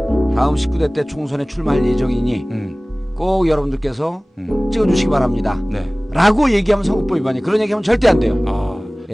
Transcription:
Already playing: G#4 E5
0.08 B1 A3 C#4
0.12 D#4 F#4
1.52 D#1
1.65 G#3 B3
1.69 E1 C#4 F#4
2.89 D#1
4.48 D1 G#3 B3 C#4 G#4
4.82 F#3 B3
4.86 D#1 G3 C#4 F#4
6.09 D#1
6.84 G3 B3 C#4 F#4
6.94 G4
7.91 G1
8.04 A#3 B3
8.08 G#1 D#4 F#4

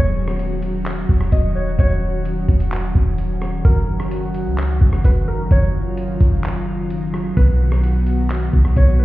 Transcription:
Already playing: D#1 D#3 F#3 C#4 F#4 C#5
0.28 cross-stick
0.39 closed hi-hat
0.62 closed hi-hat
0.86 clap, closed hi-hat
1.09 D#1, kick
1.21 cross-stick
1.32 D#1 D#5, kick, closed hi-hat
1.55 C#5
1.79 D#1 C#5, kick, closed hi-hat
2.25 closed hi-hat
2.49 D#1, kick, closed hi-hat
2.60 closed hi-hat
2.72 clap, closed hi-hat
2.95 D#1, kick
3.18 closed hi-hat
3.42 cross-stick
3.65 F#1 F#3 F#4 A#4, kick, closed hi-hat
4.00 cross-stick
4.11 closed hi-hat
4.34 closed hi-hat
4.46 C#2
4.58 clap, closed hi-hat
4.81 F#1, kick
4.93 cross-stick
5.04 F#1 B4, kick, closed hi-hat
5.28 A#4
5.51 F#1 F4 C#5, kick, closed hi-hat
5.97 closed hi-hat
6.21 F#1, kick, closed hi-hat
6.44 clap, closed hi-hat
6.90 closed hi-hat
7.14 cross-stick
7.37 B1 B3 F#4 B4, kick, closed hi-hat
7.72 cross-stick
7.84 closed hi-hat
8.07 closed hi-hat
8.30 clap, closed hi-hat
8.53 B1, kick
8.65 cross-stick
8.76 B1 C#5, kick, closed hi-hat
8.99 B4

